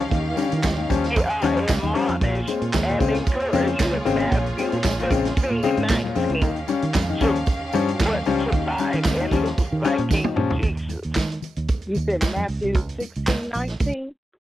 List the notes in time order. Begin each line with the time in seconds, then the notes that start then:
Already playing: D#3 C#4 G4 F5
0.10 D#2 D#3, kick, closed hi-hat, muted conga
0.37 G3 C#4, closed hi-hat, tambourine, muted conga
0.52 D#3, closed hi-hat
0.63 D#2 G3 C#4, kick, snare, clap, tambourine, high conga
0.77 D#3
0.90 D#2 F3 G3 C#4, kick, closed hi-hat, tambourine
1.04 snare, closed hi-hat
1.16 F2, kick, closed hi-hat, tambourine, muted conga, low conga
1.30 closed hi-hat
1.42 D#2 F3 G3 C#4, closed hi-hat, tambourine, muted conga, low conga
1.56 F2, closed hi-hat
1.68 C#2 G3 C#4, kick, snare, clap, tambourine, high conga
1.82 D#2 D#3, closed hi-hat, high conga
1.95 F3 G3 C#4, open hi-hat
2.09 F2, closed hi-hat
2.21 A#1 A#2 A#3 F4 G#4 C#5, kick, closed hi-hat, muted conga
2.35 closed hi-hat
2.47 G#3 C4, closed hi-hat, tambourine, muted conga
2.62 A#2, closed hi-hat
2.73 D#2 G#3 C4, kick, snare, clap, tambourine, high conga
2.89 A#2, closed hi-hat
3.00 C#2 C#3 G#3 C4, kick, closed hi-hat, tambourine, low conga
3.15 snare, closed hi-hat
3.27 kick, closed hi-hat, tambourine, muted conga
3.40 closed hi-hat
3.53 F2 C#3 G#3 C4, closed hi-hat, tambourine, muted conga, low conga
3.67 closed hi-hat
3.79 C#2, kick, snare, clap, tambourine, high conga
3.94 high conga
4.05 G#1 C#3 G#3 C4, open hi-hat, tambourine
4.20 closed hi-hat
4.31 A#1 A#2, kick, closed hi-hat, muted conga
4.46 closed hi-hat
4.58 G#3 C4, closed hi-hat, tambourine, muted conga
4.72 A#2, closed hi-hat
4.84 A#1 G#3 C4, kick, snare, clap, tambourine, high conga
4.99 A#2, closed hi-hat
5.11 A#1 C#3 G#3 C4, kick, closed hi-hat, tambourine
5.25 snare, closed hi-hat
5.37 muted fingered electric bass stroke, kick, closed hi-hat, tambourine, muted conga, low conga
5.51 A#2
5.63 C#3 G#3 C4, closed hi-hat, tambourine, muted conga, low conga
5.77 G#2, closed hi-hat
5.89 A#2 G#3 C4, kick, snare, clap, tambourine, high conga
6.04 A#2, high conga
6.15 F2 C#3 G#3 C4, open hi-hat, tambourine
6.30 C#2, closed hi-hat
6.41 D#2 D#3 C#4 G4 F5, kick, closed hi-hat, tambourine, muted conga
6.56 closed hi-hat
6.68 G3 C#4, closed hi-hat, tambourine, muted conga
6.82 D#3, closed hi-hat
6.94 F2 G3 C#4, kick, snare, clap, tambourine, high conga
7.09 D#3
7.21 D#2 F3 G3 C#4, kick, closed hi-hat, tambourine, low conga
7.36 closed hi-hat
7.46 kick, closed hi-hat, tambourine, muted conga
7.73 G2 F3 G3 C#4, closed hi-hat, tambourine, muted conga, low conga
7.88 closed hi-hat
7.99 D#2, kick, snare, clap, tambourine, high conga
8.14 high conga
8.26 C#2 F3 G3 C#4, open hi-hat, tambourine
8.40 closed hi-hat
8.51 D#2 D#3, kick, closed hi-hat, muted conga
8.78 G3 C#4, closed hi-hat, tambourine, muted conga
8.93 D#3, closed hi-hat
9.04 D#2 G3 C#4, kick, snare, clap, tambourine, high conga
9.20 D#3, closed hi-hat
9.31 D#2 F3 G3 C#4, kick, closed hi-hat, tambourine
9.45 snare, closed hi-hat
9.58 muted fingered electric bass stroke, kick, closed hi-hat, tambourine, low conga
9.72 D#3
9.83 F3 G3 C#4, closed hi-hat, tambourine, muted conga, low conga
9.98 A#2, closed hi-hat
10.09 D#3 G3 C#4, kick, snare, tambourine, high conga
10.24 D#3, high tom, high conga
10.36 A#2 F3 G3 C#4, mid tom
10.50 C#2, floor tom
10.62 D#2, kick, closed hi-hat, muted conga
10.77 closed hi-hat
10.89 closed hi-hat, tambourine, muted conga
11.03 D#2, closed hi-hat
11.15 D#3, kick, snare, clap, tambourine, high conga
11.32 closed hi-hat
11.42 closed hi-hat, tambourine, low conga
11.56 D#2, closed hi-hat
11.68 kick, closed hi-hat, tambourine, muted conga
11.82 closed hi-hat
11.95 D#2, closed hi-hat, tambourine, muted conga, low conga
12.10 closed hi-hat
12.21 kick, snare, clap, tambourine, high conga
12.36 F2, closed hi-hat, high conga
12.48 C#2, open hi-hat
12.62 C2, closed hi-hat, high conga
12.73 C#2, kick, closed hi-hat, tambourine, muted conga
12.89 closed hi-hat
13.00 closed hi-hat, tambourine, muted conga
13.15 C#2, closed hi-hat
13.27 kick, snare, clap, tambourine, high conga
13.43 closed hi-hat
13.54 A#1, closed hi-hat, tambourine
13.68 snare, closed hi-hat
13.80 C#2, kick, closed hi-hat, tambourine, muted conga, low conga